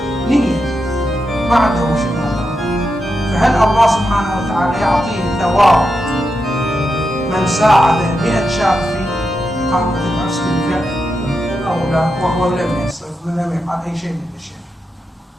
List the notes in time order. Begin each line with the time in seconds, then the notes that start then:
Already playing: C2 C3 G#4 A#4
0.18 F4
0.40 D#4 C5
0.62 G4
0.84 F4
1.06 D#4
1.27 A#1 A#2 D4 D5
1.49 C4
1.71 A#3
1.93 C4
2.14 G#1 G#2 D4 F5
2.35 D#4
2.57 F1 F2 F4 G#5
2.78 D4
3.00 G1 G2 D#4 G5
3.44 F4
3.65 G4
3.86 G#1 G#2 D#4
4.30 A#1 A#2
4.51 C2 C3
4.72 A#1 A#2 D4 D5 F5
5.15 F1 F2 C4 A#4
5.37 G1 G2 A#3
5.58 A1 A2 C4 A4
5.79 A#1 A#2
6.00 C2 C3 D4
6.23 A#1 A#2
6.43 C2 C3 D#4 G4 D#5
6.65 D2 D3
6.87 D#2 D#3 G4
7.09 C2 C3
7.30 A#1 A#2 A#4 D#5
7.52 D2 D3
7.73 C2 C3
7.94 A#1 A#2
8.17 A1 A2 F4 D5 F5
8.40 G1 G2
8.62 F1 F2
8.83 G1 G2
9.06 A1 A2 D#4 C5
9.28 A#1 A#2
9.50 C2 C3 C4
9.72 A1 A2
9.93 A#1 A#2 D4 A#4 G5
10.38 C2 C3 F5
10.60 D2 D3
10.82 A#1 A#2 D#4 D#5
11.26 F4 D5
11.48 G4
11.70 C2 C3 G3 C5
12.14 A#1 A#2 A3
12.36 A#3
12.58 A1 A2 C4 D5
12.80 D4